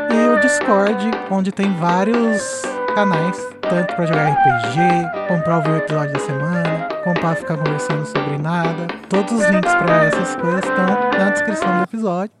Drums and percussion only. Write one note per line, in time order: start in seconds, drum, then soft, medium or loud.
0.11 davul high medium
0.25 davul high soft
0.36 davul low medium
0.50 davul high soft
0.61 davul high medium
0.75 davul high soft
0.87 davul high medium
1.00 davul high soft
1.13 davul high medium
1.26 davul high soft
1.38 davul low medium
1.52 davul high soft
1.63 davul high medium
1.78 davul high soft
1.89 davul high medium
2.14 davul high medium
2.28 davul high soft
2.39 davul low loud
2.53 davul high soft
2.64 davul high medium
2.78 davul high soft
2.88 davul high medium
3.13 davul high medium
3.27 davul high soft
3.38 davul low medium
3.51 davul high soft
3.63 davul high medium
3.78 davul high soft
3.89 davul high medium
4.13 davul high medium
4.28 davul high soft
4.38 davul low medium
4.64 davul high medium
4.78 davul high soft
4.90 davul high medium
5.04 davul high soft
5.29 davul high soft
5.40 davul low medium
5.54 davul high soft
5.65 davul high medium
5.79 davul high soft
5.90 davul high medium
6.15 davul high medium
6.29 davul high soft
6.40 davul low medium
6.53 davul high soft
6.65 davul high medium
6.79 davul high soft
6.90 davul high medium
7.16 davul high medium
7.30 davul high soft
7.40 davul low medium
7.54 davul high soft
7.66 davul high medium
7.79 davul high soft
7.90 davul high medium
8.15 davul high medium
8.29 davul high soft
8.40 davul low loud
8.54 davul high soft
8.65 davul high medium
8.78 davul high soft
8.89 davul high medium
9.04 davul high soft
9.14 davul high medium
9.28 davul high soft
9.38 davul low medium
9.53 davul high soft
9.63 davul high medium
9.77 davul high soft
9.88 davul high medium
10.01 davul high soft
10.13 davul high medium
10.38 davul low loud
10.52 davul high soft
10.63 davul high medium
10.77 davul high soft
10.88 davul high medium
11.02 davul high soft
11.13 davul high medium
11.37 davul low medium
11.51 davul high soft
11.62 davul high medium
11.76 davul high soft